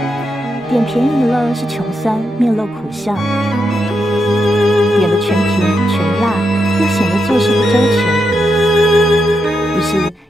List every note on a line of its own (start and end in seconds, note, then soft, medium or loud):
0.00 0.64 C#3 medium
0.00 0.23 E4 medium
0.00 0.65 G#4 medium
0.00 0.24 F#5 medium
0.21 0.45 C#4 medium
0.21 0.63 E5 medium
0.44 0.64 A#3 medium
0.63 2.89 D#3 medium
0.63 0.88 D#3 medium
0.63 2.92 G4 medium
0.63 1.86 D#5 medium
0.86 1.10 G3 medium
1.09 1.29 A#3 medium
1.28 1.50 D#4 medium
1.49 1.70 A#3 medium
1.69 1.92 G3 medium
1.90 2.12 D#3 medium
2.11 2.33 G3 medium
2.32 2.55 A#3 medium
2.54 2.77 D#4 medium
2.75 2.98 A#3 medium
2.96 3.15 G3 medium
3.15 4.12 G#2 medium
3.15 3.55 C#4 loud
3.15 3.53 C#6 loud
3.51 3.73 B3 medium
3.51 4.58 B4 medium
3.51 3.72 B5 medium
3.70 3.91 E4 medium
3.70 3.90 E6 loud
3.88 5.30 G#4 loud
3.88 5.27 G#6 loud
4.25 5.16 G#2 medium
4.60 5.26 B4 medium
5.27 6.16 G2 medium
5.27 5.60 E4 medium
5.27 5.59 A#4 medium
5.27 5.62 E6 loud
5.61 5.77 D#4 medium
5.61 6.59 A#4 medium
5.61 5.78 D#6 loud
5.77 5.94 B3 medium
5.77 5.96 B5 loud
5.94 6.27 C#4 medium
5.94 6.29 C#6 loud
6.28 7.17 G2 medium
6.28 7.31 E4 loud
6.28 7.30 E6 loud
6.61 7.27 A#4 medium
7.28 8.34 G#2 medium
7.28 7.66 G#4 loud
7.28 8.27 B4 medium
7.28 7.64 G#6 loud
7.63 7.98 A#4 loud
7.63 7.99 A#6 loud
7.97 8.33 B4 loud
7.97 8.34 B6 loud
8.30 9.45 E2 medium
8.30 9.43 G#4 loud
8.30 8.85 B4 medium
8.30 9.46 G#6 loud
8.83 9.45 A#4 medium
9.44 10.10 D#2 medium
9.44 10.10 D#4 loud
9.44 10.10 G#4 medium
9.44 10.10 D#6 loud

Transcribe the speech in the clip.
点便宜了是穷酸面露苦相。点的全甜全辣，又显得做事不周全。于是，